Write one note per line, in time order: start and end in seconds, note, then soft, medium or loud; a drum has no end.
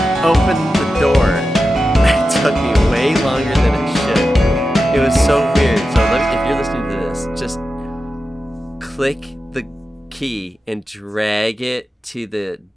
0.00 0.13 A2 medium
0.00 0.13 F#3 medium
0.00 0.15 F#3 medium
0.00 0.15 A3 medium
0.00 0.15 C#4 medium
0.00 0.14 F#4 medium
0.00 0.14 F#5 loud
0.15 0.29 C#2 medium
0.15 0.33 A2 medium
0.15 0.33 F#3 medium
0.15 0.35 F#3 soft
0.15 0.35 A3 medium
0.15 0.35 C#4 medium
0.15 0.35 F#4 medium
0.15 0.34 G#5 loud
0.15 ride medium
0.35 0.49 E2 loud
0.35 0.71 A2 medium
0.35 0.55 A2 medium
0.35 0.56 E3 medium
0.35 0.56 F#3 medium
0.35 0.71 G3 medium
0.35 0.56 A3 medium
0.35 0.55 C#4 medium
0.35 0.54 F#4 medium
0.35 0.54 F#5 medium
0.35 kick loud
0.35 ride medium
0.55 0.75 F#3 soft
0.55 0.75 A3 medium
0.55 0.76 C#4 medium
0.55 0.76 F#4 medium
0.55 muted upright bass stroke medium
0.55 ride medium
0.74 0.90 F#2 medium
0.74 0.93 A2 medium
0.74 0.94 F#3 medium
0.74 0.96 F#3 medium
0.74 0.96 A3 medium
0.74 0.95 C#4 medium
0.74 0.94 F#4 medium
0.74 snare loud
0.74 ride medium
0.94 1.10 D2 medium
0.94 1.13 A2 medium
0.94 1.13 F#3 medium
0.94 1.15 F#3 soft
0.94 1.15 A3 soft
0.94 1.15 C#4 medium
0.94 1.16 F#4 soft
0.94 1.15 B4 medium
0.94 ride medium
1.14 1.29 E1 medium
1.14 1.51 E2 medium
1.14 1.51 B2 medium
1.14 1.35 E3 medium
1.14 1.35 G#3 medium
1.14 1.36 B3 medium
1.14 1.35 C#4 medium
1.14 1.34 G#4 medium
1.14 1.34 C#5 loud
1.14 kick loud
1.14 ride medium
1.35 1.54 B3 soft
1.35 1.55 C#4 soft
1.35 1.55 G#4 medium
1.35 1.54 C#5 medium
1.35 muted upright bass stroke medium
1.35 ride medium
1.55 1.70 G#1 medium
1.55 1.73 E2 medium
1.55 1.74 C#3 medium
1.55 1.75 G#3 medium
1.55 1.75 B3 medium
1.55 1.74 C#4 medium
1.55 1.73 G#4 medium
1.55 1.74 E5 loud
1.55 snare loud
1.55 ride medium
1.75 1.90 G#1 loud
1.75 1.93 E2 medium
1.75 1.93 C#3 medium
1.75 1.94 B3 soft
1.75 1.95 C#4 soft
1.75 1.95 G#4 medium
1.75 1.95 F#5 medium
1.75 ride medium
1.95 2.10 B1 medium
1.95 2.31 E2 medium
1.95 2.32 D3 medium
1.95 2.15 E3 medium
1.95 2.15 G#3 medium
1.95 2.15 B3 medium
1.95 2.14 C#4 medium
1.95 2.14 G#4 medium
1.95 3.92 E5 medium
1.95 kick loud
1.95 ride medium
2.15 2.35 B3 soft
2.15 2.35 C#4 medium
2.15 2.35 G#4 medium
2.15 muted upright bass stroke medium
2.15 ride medium
2.35 2.50 C#2 medium
2.35 2.53 E2 medium
2.35 2.54 C#3 loud
2.35 2.56 G#3 medium
2.35 2.56 B3 medium
2.35 2.55 C#4 medium
2.35 2.54 G#4 medium
2.35 snare loud
2.35 ride medium
2.55 2.70 D2 loud
2.55 2.74 E2 medium
2.55 2.74 C#3 medium
2.55 2.75 B3 soft
2.55 2.75 C#4 medium
2.55 2.75 G#4 medium
2.55 ride medium
2.75 2.90 E1 medium
2.75 3.12 E2 medium
2.75 3.12 B2 medium
2.75 2.96 E3 medium
2.75 2.96 G#3 medium
2.75 2.96 B3 loud
2.75 2.95 C#4 loud
2.75 2.94 G#4 loud
2.75 kick loud
2.75 ride loud
2.95 3.15 B3 soft
2.95 3.15 C#4 soft
2.95 3.16 G#4 medium
2.95 muted upright bass stroke medium
2.95 ride medium
3.15 3.30 G#1 medium
3.15 3.34 E2 medium
3.15 3.34 C#3 medium
3.15 3.36 G#3 medium
3.15 3.36 B3 medium
3.15 3.35 C#4 medium
3.15 3.34 G#4 medium
3.15 snare loud
3.15 ride medium
3.35 3.50 G#1 medium
3.35 3.54 E2 medium
3.35 3.54 C#3 medium
3.35 3.54 B3 medium
3.35 3.54 C#4 medium
3.35 3.55 G#4 medium
3.35 ride medium
3.55 3.70 B1 medium
3.55 3.92 E2 medium
3.55 3.92 D3 loud
3.55 3.75 E3 medium
3.55 3.75 G#3 loud
3.55 3.76 B3 medium
3.55 3.75 C#4 medium
3.55 3.74 G#4 medium
3.55 kick loud
3.55 snare medium
3.75 3.95 B3 soft
3.75 3.95 C#4 medium
3.75 3.95 G#4 medium
3.75 muted upright bass stroke medium
3.95 4.10 C#2 medium
3.95 4.14 E2 medium
3.95 4.14 C#3 medium
3.95 4.15 G#3 medium
3.95 4.16 B3 medium
3.95 4.15 C#4 medium
3.95 4.14 G#4 medium
3.95 snare medium
4.15 4.30 D2 medium
4.15 4.34 E2 medium
4.15 4.34 C#3 medium
4.15 4.36 B3 medium
4.15 4.36 C#4 medium
4.15 4.35 G#4 medium
4.15 4.34 B4 medium
4.15 snare medium
4.35 4.53 E1 medium
4.35 4.54 E2 medium
4.35 4.54 B2 loud
4.35 4.56 E3 medium
4.35 4.56 G#3 medium
4.35 4.56 B3 medium
4.35 4.55 C#4 medium
4.35 4.54 G#4 medium
4.35 4.77 C#5 medium
4.35 kick loud
4.35 closed hi-hat medium
4.55 4.74 E2 medium
4.55 4.74 B2 medium
4.55 4.74 B3 soft
4.55 4.75 C#4 soft
4.55 4.75 G#4 soft
4.55 muted upright bass stroke medium
4.75 4.94 B1 medium
4.75 4.94 E2 medium
4.75 4.94 B2 medium
4.75 4.95 E3 medium
4.75 4.96 G#3 medium
4.75 4.96 B3 medium
4.75 4.94 C#4 medium
4.75 4.93 G#4 medium
4.75 4.94 E5 loud
4.75 snare loud
4.75 closed hi-hat medium
4.94 5.14 D2 loud
4.94 5.14 E2 medium
4.94 5.14 B2 medium
4.94 5.15 B3 soft
4.94 5.16 C#4 soft
4.94 5.15 G#4 soft
4.94 5.72 E5 medium
4.94 closed hi-hat medium
5.15 5.33 C#2 loud
5.15 5.34 E2 medium
5.15 5.34 C#3 medium
5.15 5.36 G#3 medium
5.15 5.36 B3 medium
5.15 5.36 C#4 medium
5.15 5.35 G#4 medium
5.15 kick loud
5.15 closed hi-hat medium
5.36 5.54 E2 medium
5.36 5.54 C#3 medium
5.36 5.56 B3 soft
5.36 5.56 C#4 soft
5.36 5.56 G#4 medium
5.36 muted upright bass stroke medium
5.55 5.74 D2 medium
5.55 5.74 E2 medium
5.55 5.74 B2 medium
5.55 5.76 E3 medium
5.55 5.76 G#3 loud
5.55 5.77 B3 loud
5.55 5.76 C#4 loud
5.55 5.75 G#4 loud
5.55 snare loud
5.55 closed hi-hat medium
5.75 5.94 E2 medium
5.75 5.94 B2 medium
5.75 5.97 B3 soft
5.75 5.97 C#4 medium
5.75 5.96 G#4 medium
5.75 muted upright bass stroke medium
5.75 snare medium
5.92 10.33 E1 medium
5.92 10.34 E3 medium
5.92 10.36 E3 loud
5.96 10.38 G#3 medium
5.96 10.38 B3 medium
5.96 10.39 C#4 medium
5.96 10.41 G#4 loud
5.96 10.34 E5 medium
5.96 kick loud
5.96 crash medium
6.00 10.42 B3 medium
6.00 10.45 C#4 medium
6.06 10.48 G#4 medium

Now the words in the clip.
open the door took me way longer than it should. It was so weird. So let me, if you're listening to this, just click the key and drag it to the